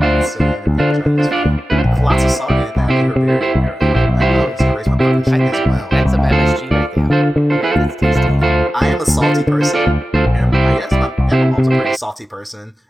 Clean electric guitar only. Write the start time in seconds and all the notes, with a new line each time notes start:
0.01 D4 F4 C5
0.27 muted clean electric guitar stroke
0.40 D4 F4 C5
0.66 muted clean electric guitar stroke
0.78 D4 F4 C5
0.93 muted clean electric guitar stroke
1.05 muted clean electric guitar stroke
1.18 D4 F4 C5
1.31 D4 F4 D5
1.44 muted clean electric guitar stroke
1.58 muted clean electric guitar stroke
1.70 D4 F4 C5
1.83 muted clean electric guitar stroke
1.97 muted clean electric guitar stroke
2.10 E4 G4 C5
2.36 muted clean electric guitar stroke
2.48 E4 G4 D5
2.75 muted clean electric guitar stroke
2.88 E4 G4 C5
3.02 muted clean electric guitar stroke
3.15 muted clean electric guitar stroke
3.28 E4 G4 C5
3.41 E4 G4 C5
3.55 muted clean electric guitar stroke
3.67 muted clean electric guitar stroke
3.81 E4 G4 C5
3.94 E4 G4 C5
4.07 muted clean electric guitar stroke
4.20 E4 G4 C5
4.47 muted clean electric guitar stroke
4.59 E4 G4 C5
4.86 muted clean electric guitar stroke
4.99 E4 G4 C5
5.13 muted clean electric guitar stroke
5.27 muted clean electric guitar stroke
5.39 E4 G4 C5
5.52 E4 G4 D5
5.65 muted clean electric guitar stroke
5.79 muted clean electric guitar stroke
5.91 E4 G4 C5
6.04 muted clean electric guitar stroke
6.17 muted clean electric guitar stroke
6.31 F4 A4 C5
6.58 muted clean electric guitar stroke
6.71 F4 A4 D5
6.98 muted clean electric guitar stroke
7.11 F4 A4 C5
7.24 muted clean electric guitar stroke
7.36 muted clean electric guitar stroke
7.50 F4 A4 C5
7.63 F4 A4 C5
7.77 muted clean electric guitar stroke
7.89 muted clean electric guitar stroke
8.03 F4 A4 C5
8.15 F4 A4 C5
8.29 muted clean electric guitar stroke
8.41 F4 A4 C5
8.69 muted clean electric guitar stroke
8.82 F4 A4 C5
9.08 muted clean electric guitar stroke
9.21 F4 A4 C5
9.34 muted clean electric guitar stroke
9.47 muted clean electric guitar stroke
9.61 F4 A4 C5
9.74 F4 A4 D5
9.88 muted clean electric guitar stroke
10.01 muted clean electric guitar stroke
10.14 F4 A4 C5
10.27 muted clean electric guitar stroke
10.40 muted clean electric guitar stroke
10.53 E4 G4 C5
10.80 muted clean electric guitar stroke
10.91 E4 G4 D5
11.18 muted clean electric guitar stroke
11.31 E4 G4 C5
11.45 muted clean electric guitar stroke
11.59 muted clean electric guitar stroke
11.71 E4 G4 C5
11.85 E4 G4 C5